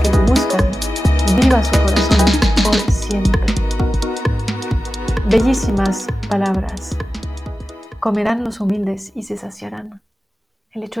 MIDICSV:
0, 0, Header, 1, 7, 480
1, 0, Start_track
1, 0, Tempo, 458015
1, 1097, Time_signature, 4, 2, 24, 8
1, 11373, End_track
2, 0, Start_track
2, 0, Title_t, "FM electric piano"
2, 0, Program_c, 0, 5
2, 46, Note_on_c, 0, 75, 75
2, 104, Note_off_c, 0, 75, 0
2, 526, Note_on_c, 0, 73, 90
2, 584, Note_off_c, 0, 73, 0
2, 1818, Note_on_c, 0, 75, 97
2, 2026, Note_off_c, 0, 75, 0
2, 2296, Note_on_c, 0, 80, 94
2, 2758, Note_off_c, 0, 80, 0
2, 2776, Note_on_c, 0, 83, 88
2, 2872, Note_off_c, 0, 83, 0
2, 2925, Note_on_c, 0, 83, 76
2, 2984, Note_off_c, 0, 83, 0
2, 11373, End_track
3, 0, Start_track
3, 0, Title_t, "Synth stab"
3, 0, Program_c, 1, 62
3, 137, Note_on_c, 1, 64, 84
3, 138, Note_on_c, 1, 68, 73
3, 138, Note_on_c, 1, 71, 74
3, 138, Note_on_c, 1, 75, 92
3, 256, Note_off_c, 1, 64, 0
3, 256, Note_off_c, 1, 68, 0
3, 256, Note_off_c, 1, 71, 0
3, 256, Note_off_c, 1, 75, 0
3, 377, Note_on_c, 1, 64, 86
3, 377, Note_on_c, 1, 75, 97
3, 378, Note_on_c, 1, 68, 81
3, 378, Note_on_c, 1, 71, 80
3, 551, Note_off_c, 1, 64, 0
3, 551, Note_off_c, 1, 68, 0
3, 551, Note_off_c, 1, 71, 0
3, 551, Note_off_c, 1, 75, 0
3, 1816, Note_on_c, 1, 64, 76
3, 1816, Note_on_c, 1, 68, 70
3, 1816, Note_on_c, 1, 71, 73
3, 1816, Note_on_c, 1, 75, 86
3, 1935, Note_off_c, 1, 64, 0
3, 1935, Note_off_c, 1, 68, 0
3, 1935, Note_off_c, 1, 71, 0
3, 1935, Note_off_c, 1, 75, 0
3, 2057, Note_on_c, 1, 64, 82
3, 2057, Note_on_c, 1, 68, 76
3, 2057, Note_on_c, 1, 71, 76
3, 2057, Note_on_c, 1, 75, 94
3, 2175, Note_off_c, 1, 64, 0
3, 2175, Note_off_c, 1, 68, 0
3, 2175, Note_off_c, 1, 71, 0
3, 2175, Note_off_c, 1, 75, 0
3, 2295, Note_on_c, 1, 71, 84
3, 2296, Note_on_c, 1, 64, 87
3, 2296, Note_on_c, 1, 68, 80
3, 2296, Note_on_c, 1, 75, 99
3, 2415, Note_off_c, 1, 64, 0
3, 2415, Note_off_c, 1, 68, 0
3, 2415, Note_off_c, 1, 71, 0
3, 2415, Note_off_c, 1, 75, 0
3, 3977, Note_on_c, 1, 59, 80
3, 3977, Note_on_c, 1, 63, 74
3, 3977, Note_on_c, 1, 66, 73
3, 3977, Note_on_c, 1, 70, 88
3, 4095, Note_off_c, 1, 59, 0
3, 4095, Note_off_c, 1, 63, 0
3, 4095, Note_off_c, 1, 66, 0
3, 4095, Note_off_c, 1, 70, 0
3, 4216, Note_on_c, 1, 63, 75
3, 4217, Note_on_c, 1, 59, 86
3, 4217, Note_on_c, 1, 66, 79
3, 4217, Note_on_c, 1, 70, 92
3, 4390, Note_off_c, 1, 63, 0
3, 4390, Note_off_c, 1, 66, 0
3, 4391, Note_off_c, 1, 59, 0
3, 4391, Note_off_c, 1, 70, 0
3, 5655, Note_on_c, 1, 59, 72
3, 5655, Note_on_c, 1, 63, 70
3, 5655, Note_on_c, 1, 66, 68
3, 5655, Note_on_c, 1, 70, 82
3, 5774, Note_off_c, 1, 59, 0
3, 5774, Note_off_c, 1, 63, 0
3, 5774, Note_off_c, 1, 66, 0
3, 5774, Note_off_c, 1, 70, 0
3, 5895, Note_on_c, 1, 59, 83
3, 5895, Note_on_c, 1, 66, 73
3, 5895, Note_on_c, 1, 70, 88
3, 5896, Note_on_c, 1, 63, 72
3, 6014, Note_off_c, 1, 70, 0
3, 6015, Note_off_c, 1, 59, 0
3, 6015, Note_off_c, 1, 63, 0
3, 6015, Note_off_c, 1, 66, 0
3, 6136, Note_on_c, 1, 59, 88
3, 6136, Note_on_c, 1, 70, 92
3, 6137, Note_on_c, 1, 63, 77
3, 6137, Note_on_c, 1, 66, 78
3, 6255, Note_off_c, 1, 59, 0
3, 6255, Note_off_c, 1, 63, 0
3, 6255, Note_off_c, 1, 66, 0
3, 6255, Note_off_c, 1, 70, 0
3, 7818, Note_on_c, 1, 64, 82
3, 7818, Note_on_c, 1, 68, 73
3, 7818, Note_on_c, 1, 71, 71
3, 7818, Note_on_c, 1, 75, 88
3, 7936, Note_off_c, 1, 64, 0
3, 7936, Note_off_c, 1, 68, 0
3, 7936, Note_off_c, 1, 71, 0
3, 7936, Note_off_c, 1, 75, 0
3, 8059, Note_on_c, 1, 71, 75
3, 8060, Note_on_c, 1, 64, 85
3, 8060, Note_on_c, 1, 68, 76
3, 8060, Note_on_c, 1, 75, 90
3, 8232, Note_off_c, 1, 64, 0
3, 8232, Note_off_c, 1, 68, 0
3, 8232, Note_off_c, 1, 71, 0
3, 8232, Note_off_c, 1, 75, 0
3, 9499, Note_on_c, 1, 64, 72
3, 9499, Note_on_c, 1, 68, 66
3, 9499, Note_on_c, 1, 71, 67
3, 9499, Note_on_c, 1, 75, 80
3, 9616, Note_off_c, 1, 64, 0
3, 9617, Note_off_c, 1, 68, 0
3, 9617, Note_off_c, 1, 71, 0
3, 9617, Note_off_c, 1, 75, 0
3, 9738, Note_on_c, 1, 64, 79
3, 9738, Note_on_c, 1, 71, 71
3, 9738, Note_on_c, 1, 75, 85
3, 9739, Note_on_c, 1, 68, 75
3, 9856, Note_off_c, 1, 64, 0
3, 9856, Note_off_c, 1, 68, 0
3, 9856, Note_off_c, 1, 71, 0
3, 9856, Note_off_c, 1, 75, 0
3, 9978, Note_on_c, 1, 64, 81
3, 9978, Note_on_c, 1, 68, 75
3, 9978, Note_on_c, 1, 71, 76
3, 9978, Note_on_c, 1, 75, 89
3, 10096, Note_off_c, 1, 64, 0
3, 10096, Note_off_c, 1, 68, 0
3, 10096, Note_off_c, 1, 71, 0
3, 10096, Note_off_c, 1, 75, 0
3, 11373, End_track
4, 0, Start_track
4, 0, Title_t, "String section"
4, 0, Program_c, 2, 48
4, 0, Note_on_c, 2, 52, 82
4, 0, Note_on_c, 2, 59, 82
4, 0, Note_on_c, 2, 66, 94
4, 0, Note_on_c, 2, 75, 82
4, 336, Note_off_c, 2, 66, 0
4, 736, Note_off_c, 2, 59, 0
4, 3018, Note_off_c, 2, 52, 0
4, 3018, Note_on_c, 2, 66, 83
4, 3262, Note_on_c, 2, 82, 67
4, 3595, Note_on_c, 2, 59, 86
4, 4575, Note_off_c, 2, 75, 0
4, 6858, Note_on_c, 2, 52, 72
4, 6859, Note_off_c, 2, 82, 0
4, 7100, Note_on_c, 2, 83, 86
4, 7232, Note_on_c, 2, 75, 72
4, 7521, Note_off_c, 2, 66, 0
4, 8023, Note_off_c, 2, 59, 0
4, 10696, Note_off_c, 2, 83, 0
4, 10698, Note_off_c, 2, 52, 0
4, 10699, Note_off_c, 2, 75, 0
4, 11373, End_track
5, 0, Start_track
5, 0, Title_t, "Analog synth pad"
5, 0, Program_c, 3, 89
5, 0, Note_on_c, 3, 59, 83
5, 0, Note_on_c, 3, 63, 76
5, 0, Note_on_c, 3, 64, 78
5, 0, Note_on_c, 3, 68, 93
5, 1078, Note_off_c, 3, 68, 0
5, 1097, Note_on_c, 3, 70, 91
5, 2975, Note_off_c, 3, 59, 0
5, 2978, Note_off_c, 3, 64, 0
5, 2979, Note_off_c, 3, 63, 0
5, 2998, Note_off_c, 3, 70, 0
5, 3020, Note_on_c, 3, 66, 74
5, 3021, Note_on_c, 3, 59, 82
5, 3021, Note_on_c, 3, 63, 72
5, 3022, Note_on_c, 3, 70, 88
5, 4920, Note_off_c, 3, 66, 0
5, 4937, Note_on_c, 3, 68, 76
5, 6821, Note_off_c, 3, 63, 0
5, 6821, Note_off_c, 3, 70, 0
5, 6838, Note_off_c, 3, 68, 0
5, 6857, Note_on_c, 3, 63, 76
5, 6857, Note_on_c, 3, 64, 72
5, 6858, Note_on_c, 3, 68, 88
5, 10657, Note_off_c, 3, 59, 0
5, 10659, Note_off_c, 3, 63, 0
5, 10659, Note_off_c, 3, 64, 0
5, 10660, Note_off_c, 3, 68, 0
5, 11373, End_track
6, 0, Start_track
6, 0, Title_t, "808-style bass"
6, 0, Program_c, 4, 38
6, 0, Note_on_c, 4, 37, 91
6, 248, Note_off_c, 4, 37, 0
6, 289, Note_on_c, 4, 37, 95
6, 364, Note_off_c, 4, 37, 0
6, 618, Note_on_c, 4, 32, 92
6, 968, Note_off_c, 4, 32, 0
6, 1099, Note_on_c, 4, 37, 101
6, 1449, Note_off_c, 4, 37, 0
6, 1489, Note_on_c, 4, 37, 105
6, 1795, Note_off_c, 4, 37, 0
6, 1820, Note_on_c, 4, 37, 93
6, 2169, Note_off_c, 4, 37, 0
6, 2210, Note_on_c, 4, 37, 98
6, 2515, Note_off_c, 4, 37, 0
6, 2539, Note_on_c, 4, 32, 101
6, 2888, Note_off_c, 4, 32, 0
6, 3018, Note_on_c, 4, 32, 96
6, 3368, Note_off_c, 4, 32, 0
6, 3407, Note_on_c, 4, 32, 99
6, 3714, Note_off_c, 4, 32, 0
6, 3736, Note_on_c, 4, 32, 87
6, 4087, Note_off_c, 4, 32, 0
6, 4126, Note_on_c, 4, 32, 92
6, 4202, Note_off_c, 4, 32, 0
6, 4458, Note_on_c, 4, 44, 86
6, 4808, Note_off_c, 4, 44, 0
6, 4937, Note_on_c, 4, 32, 101
6, 5288, Note_off_c, 4, 32, 0
6, 5327, Note_on_c, 4, 32, 102
6, 5634, Note_off_c, 4, 32, 0
6, 5658, Note_on_c, 4, 32, 88
6, 6008, Note_off_c, 4, 32, 0
6, 6049, Note_on_c, 4, 32, 90
6, 6123, Note_off_c, 4, 32, 0
6, 6377, Note_on_c, 4, 44, 88
6, 6728, Note_off_c, 4, 44, 0
6, 6858, Note_on_c, 4, 37, 96
6, 7208, Note_off_c, 4, 37, 0
6, 7246, Note_on_c, 4, 37, 100
6, 7553, Note_off_c, 4, 37, 0
6, 7578, Note_on_c, 4, 37, 86
6, 7928, Note_off_c, 4, 37, 0
6, 7967, Note_on_c, 4, 37, 91
6, 8043, Note_off_c, 4, 37, 0
6, 8299, Note_on_c, 4, 32, 88
6, 8649, Note_off_c, 4, 32, 0
6, 8779, Note_on_c, 4, 37, 96
6, 9129, Note_off_c, 4, 37, 0
6, 9167, Note_on_c, 4, 37, 98
6, 9474, Note_off_c, 4, 37, 0
6, 9498, Note_on_c, 4, 37, 87
6, 9848, Note_off_c, 4, 37, 0
6, 9887, Note_on_c, 4, 37, 91
6, 9963, Note_off_c, 4, 37, 0
6, 10219, Note_on_c, 4, 37, 94
6, 10569, Note_off_c, 4, 37, 0
6, 11373, End_track
7, 0, Start_track
7, 0, Title_t, "Drums"
7, 48, Note_on_c, 9, 42, 71
7, 48, Note_on_c, 9, 69, 44
7, 138, Note_on_c, 9, 36, 119
7, 139, Note_off_c, 9, 69, 0
7, 139, Note_on_c, 9, 69, 33
7, 153, Note_off_c, 9, 42, 0
7, 243, Note_off_c, 9, 36, 0
7, 244, Note_off_c, 9, 69, 0
7, 287, Note_on_c, 9, 42, 38
7, 378, Note_off_c, 9, 42, 0
7, 378, Note_on_c, 9, 40, 57
7, 378, Note_on_c, 9, 42, 109
7, 378, Note_on_c, 9, 63, 80
7, 378, Note_on_c, 9, 69, 79
7, 482, Note_off_c, 9, 40, 0
7, 482, Note_off_c, 9, 42, 0
7, 482, Note_off_c, 9, 63, 0
7, 482, Note_off_c, 9, 69, 0
7, 526, Note_on_c, 9, 42, 70
7, 526, Note_on_c, 9, 69, 46
7, 617, Note_off_c, 9, 69, 0
7, 617, Note_on_c, 9, 37, 119
7, 617, Note_on_c, 9, 69, 34
7, 618, Note_on_c, 9, 36, 114
7, 631, Note_off_c, 9, 42, 0
7, 722, Note_off_c, 9, 37, 0
7, 722, Note_off_c, 9, 69, 0
7, 723, Note_off_c, 9, 36, 0
7, 767, Note_on_c, 9, 42, 40
7, 858, Note_off_c, 9, 42, 0
7, 858, Note_on_c, 9, 42, 96
7, 858, Note_on_c, 9, 69, 77
7, 963, Note_off_c, 9, 42, 0
7, 963, Note_off_c, 9, 69, 0
7, 1007, Note_on_c, 9, 42, 72
7, 1007, Note_on_c, 9, 69, 43
7, 1099, Note_off_c, 9, 69, 0
7, 1099, Note_on_c, 9, 69, 32
7, 1112, Note_off_c, 9, 42, 0
7, 1204, Note_off_c, 9, 69, 0
7, 1248, Note_on_c, 9, 42, 57
7, 1338, Note_off_c, 9, 42, 0
7, 1338, Note_on_c, 9, 42, 116
7, 1338, Note_on_c, 9, 69, 73
7, 1443, Note_off_c, 9, 42, 0
7, 1443, Note_off_c, 9, 69, 0
7, 1488, Note_on_c, 9, 40, 72
7, 1488, Note_on_c, 9, 42, 71
7, 1488, Note_on_c, 9, 69, 44
7, 1578, Note_off_c, 9, 69, 0
7, 1578, Note_on_c, 9, 37, 115
7, 1578, Note_on_c, 9, 69, 32
7, 1593, Note_off_c, 9, 40, 0
7, 1593, Note_off_c, 9, 42, 0
7, 1682, Note_off_c, 9, 37, 0
7, 1682, Note_off_c, 9, 69, 0
7, 1727, Note_on_c, 9, 42, 57
7, 1818, Note_off_c, 9, 42, 0
7, 1818, Note_on_c, 9, 40, 55
7, 1818, Note_on_c, 9, 42, 101
7, 1818, Note_on_c, 9, 69, 75
7, 1922, Note_off_c, 9, 40, 0
7, 1922, Note_off_c, 9, 42, 0
7, 1922, Note_off_c, 9, 69, 0
7, 1968, Note_on_c, 9, 42, 67
7, 1968, Note_on_c, 9, 69, 42
7, 2058, Note_off_c, 9, 69, 0
7, 2058, Note_on_c, 9, 38, 67
7, 2058, Note_on_c, 9, 69, 32
7, 2073, Note_off_c, 9, 42, 0
7, 2163, Note_off_c, 9, 38, 0
7, 2163, Note_off_c, 9, 69, 0
7, 2208, Note_on_c, 9, 42, 38
7, 2218, Note_on_c, 9, 38, 76
7, 2298, Note_off_c, 9, 42, 0
7, 2298, Note_on_c, 9, 42, 110
7, 2298, Note_on_c, 9, 69, 78
7, 2323, Note_off_c, 9, 38, 0
7, 2378, Note_on_c, 9, 38, 87
7, 2403, Note_off_c, 9, 42, 0
7, 2403, Note_off_c, 9, 69, 0
7, 2447, Note_on_c, 9, 42, 71
7, 2447, Note_on_c, 9, 63, 79
7, 2447, Note_on_c, 9, 69, 43
7, 2483, Note_off_c, 9, 38, 0
7, 2537, Note_off_c, 9, 69, 0
7, 2537, Note_on_c, 9, 37, 120
7, 2537, Note_on_c, 9, 38, 90
7, 2537, Note_on_c, 9, 69, 33
7, 2552, Note_off_c, 9, 42, 0
7, 2552, Note_off_c, 9, 63, 0
7, 2642, Note_off_c, 9, 37, 0
7, 2642, Note_off_c, 9, 38, 0
7, 2642, Note_off_c, 9, 69, 0
7, 2687, Note_on_c, 9, 42, 39
7, 2687, Note_on_c, 9, 63, 60
7, 2697, Note_on_c, 9, 38, 97
7, 2777, Note_off_c, 9, 42, 0
7, 2777, Note_on_c, 9, 42, 98
7, 2777, Note_on_c, 9, 69, 74
7, 2792, Note_off_c, 9, 63, 0
7, 2801, Note_off_c, 9, 38, 0
7, 2856, Note_on_c, 9, 38, 102
7, 2882, Note_off_c, 9, 42, 0
7, 2882, Note_off_c, 9, 69, 0
7, 2927, Note_on_c, 9, 42, 70
7, 2927, Note_on_c, 9, 69, 43
7, 2961, Note_off_c, 9, 38, 0
7, 3018, Note_on_c, 9, 36, 113
7, 3032, Note_off_c, 9, 42, 0
7, 3032, Note_off_c, 9, 69, 0
7, 3123, Note_off_c, 9, 36, 0
7, 3167, Note_on_c, 9, 42, 54
7, 3257, Note_off_c, 9, 42, 0
7, 3257, Note_on_c, 9, 42, 107
7, 3362, Note_off_c, 9, 42, 0
7, 3407, Note_on_c, 9, 42, 64
7, 3497, Note_on_c, 9, 37, 116
7, 3498, Note_on_c, 9, 36, 115
7, 3512, Note_off_c, 9, 42, 0
7, 3602, Note_off_c, 9, 36, 0
7, 3602, Note_off_c, 9, 37, 0
7, 3647, Note_on_c, 9, 40, 65
7, 3647, Note_on_c, 9, 42, 50
7, 3737, Note_off_c, 9, 42, 0
7, 3737, Note_on_c, 9, 42, 95
7, 3752, Note_off_c, 9, 40, 0
7, 3841, Note_off_c, 9, 42, 0
7, 3887, Note_on_c, 9, 42, 64
7, 3977, Note_on_c, 9, 36, 113
7, 3991, Note_off_c, 9, 42, 0
7, 4082, Note_off_c, 9, 36, 0
7, 4127, Note_on_c, 9, 42, 35
7, 4216, Note_off_c, 9, 42, 0
7, 4216, Note_on_c, 9, 42, 105
7, 4321, Note_off_c, 9, 42, 0
7, 4366, Note_on_c, 9, 42, 63
7, 4455, Note_on_c, 9, 37, 117
7, 4457, Note_on_c, 9, 36, 114
7, 4471, Note_off_c, 9, 42, 0
7, 4560, Note_off_c, 9, 37, 0
7, 4562, Note_off_c, 9, 36, 0
7, 4605, Note_on_c, 9, 42, 36
7, 4696, Note_off_c, 9, 42, 0
7, 4696, Note_on_c, 9, 40, 57
7, 4696, Note_on_c, 9, 42, 89
7, 4801, Note_off_c, 9, 40, 0
7, 4801, Note_off_c, 9, 42, 0
7, 4845, Note_on_c, 9, 42, 63
7, 4937, Note_on_c, 9, 36, 118
7, 4950, Note_off_c, 9, 42, 0
7, 5042, Note_off_c, 9, 36, 0
7, 5085, Note_on_c, 9, 42, 49
7, 5176, Note_off_c, 9, 42, 0
7, 5176, Note_on_c, 9, 42, 102
7, 5281, Note_off_c, 9, 42, 0
7, 5325, Note_on_c, 9, 42, 60
7, 5416, Note_on_c, 9, 36, 118
7, 5416, Note_on_c, 9, 37, 116
7, 5430, Note_off_c, 9, 42, 0
7, 5521, Note_off_c, 9, 36, 0
7, 5521, Note_off_c, 9, 37, 0
7, 5566, Note_on_c, 9, 40, 66
7, 5566, Note_on_c, 9, 42, 46
7, 5657, Note_off_c, 9, 42, 0
7, 5657, Note_on_c, 9, 42, 89
7, 5671, Note_off_c, 9, 40, 0
7, 5762, Note_off_c, 9, 42, 0
7, 5807, Note_on_c, 9, 42, 59
7, 5897, Note_on_c, 9, 36, 118
7, 5912, Note_off_c, 9, 42, 0
7, 6001, Note_off_c, 9, 36, 0
7, 6047, Note_on_c, 9, 42, 34
7, 6137, Note_off_c, 9, 42, 0
7, 6137, Note_on_c, 9, 42, 100
7, 6241, Note_off_c, 9, 42, 0
7, 6287, Note_on_c, 9, 42, 59
7, 6377, Note_on_c, 9, 36, 113
7, 6377, Note_on_c, 9, 37, 123
7, 6391, Note_off_c, 9, 42, 0
7, 6482, Note_off_c, 9, 36, 0
7, 6482, Note_off_c, 9, 37, 0
7, 6528, Note_on_c, 9, 40, 50
7, 6528, Note_on_c, 9, 42, 34
7, 6618, Note_off_c, 9, 42, 0
7, 6618, Note_on_c, 9, 42, 88
7, 6632, Note_off_c, 9, 40, 0
7, 6723, Note_off_c, 9, 42, 0
7, 6767, Note_on_c, 9, 42, 60
7, 6857, Note_on_c, 9, 36, 116
7, 6872, Note_off_c, 9, 42, 0
7, 6962, Note_off_c, 9, 36, 0
7, 7008, Note_on_c, 9, 42, 47
7, 7098, Note_off_c, 9, 42, 0
7, 7098, Note_on_c, 9, 42, 94
7, 7203, Note_off_c, 9, 42, 0
7, 7247, Note_on_c, 9, 42, 58
7, 7337, Note_on_c, 9, 37, 117
7, 7338, Note_on_c, 9, 36, 121
7, 7352, Note_off_c, 9, 42, 0
7, 7442, Note_off_c, 9, 36, 0
7, 7442, Note_off_c, 9, 37, 0
7, 7488, Note_on_c, 9, 40, 62
7, 7488, Note_on_c, 9, 42, 45
7, 7577, Note_off_c, 9, 42, 0
7, 7577, Note_on_c, 9, 42, 85
7, 7593, Note_off_c, 9, 40, 0
7, 7682, Note_off_c, 9, 42, 0
7, 7727, Note_on_c, 9, 42, 58
7, 7818, Note_on_c, 9, 36, 116
7, 7832, Note_off_c, 9, 42, 0
7, 7923, Note_off_c, 9, 36, 0
7, 7968, Note_on_c, 9, 42, 33
7, 8058, Note_off_c, 9, 42, 0
7, 8058, Note_on_c, 9, 42, 96
7, 8163, Note_off_c, 9, 42, 0
7, 8207, Note_on_c, 9, 42, 58
7, 8297, Note_on_c, 9, 37, 117
7, 8298, Note_on_c, 9, 36, 115
7, 8311, Note_off_c, 9, 42, 0
7, 8401, Note_off_c, 9, 37, 0
7, 8403, Note_off_c, 9, 36, 0
7, 8448, Note_on_c, 9, 42, 31
7, 8537, Note_off_c, 9, 42, 0
7, 8537, Note_on_c, 9, 40, 52
7, 8537, Note_on_c, 9, 42, 83
7, 8642, Note_off_c, 9, 40, 0
7, 8642, Note_off_c, 9, 42, 0
7, 8687, Note_on_c, 9, 42, 58
7, 8779, Note_on_c, 9, 36, 111
7, 8792, Note_off_c, 9, 42, 0
7, 8884, Note_off_c, 9, 36, 0
7, 8928, Note_on_c, 9, 42, 48
7, 9018, Note_off_c, 9, 42, 0
7, 9018, Note_on_c, 9, 42, 92
7, 9122, Note_off_c, 9, 42, 0
7, 9167, Note_on_c, 9, 42, 59
7, 9257, Note_on_c, 9, 37, 112
7, 9259, Note_on_c, 9, 36, 113
7, 9272, Note_off_c, 9, 42, 0
7, 9361, Note_off_c, 9, 37, 0
7, 9364, Note_off_c, 9, 36, 0
7, 9407, Note_on_c, 9, 40, 58
7, 9407, Note_on_c, 9, 42, 46
7, 9497, Note_off_c, 9, 42, 0
7, 9497, Note_on_c, 9, 42, 81
7, 9512, Note_off_c, 9, 40, 0
7, 9601, Note_off_c, 9, 42, 0
7, 9647, Note_on_c, 9, 42, 56
7, 9739, Note_on_c, 9, 36, 111
7, 9752, Note_off_c, 9, 42, 0
7, 9844, Note_off_c, 9, 36, 0
7, 9887, Note_on_c, 9, 42, 32
7, 9978, Note_off_c, 9, 42, 0
7, 9978, Note_on_c, 9, 42, 91
7, 10083, Note_off_c, 9, 42, 0
7, 10128, Note_on_c, 9, 42, 60
7, 10218, Note_on_c, 9, 37, 116
7, 10219, Note_on_c, 9, 36, 108
7, 10232, Note_off_c, 9, 42, 0
7, 10322, Note_off_c, 9, 37, 0
7, 10324, Note_off_c, 9, 36, 0
7, 10368, Note_on_c, 9, 40, 46
7, 10368, Note_on_c, 9, 42, 32
7, 10458, Note_off_c, 9, 42, 0
7, 10458, Note_on_c, 9, 42, 77
7, 10472, Note_off_c, 9, 40, 0
7, 10563, Note_off_c, 9, 42, 0
7, 10608, Note_on_c, 9, 42, 59
7, 10713, Note_off_c, 9, 42, 0
7, 11373, End_track
0, 0, End_of_file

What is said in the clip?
que lo buscan. Viva su corazón por siempre. Bellísimas palabras. Comerán los humildes y se saciarán. El hecho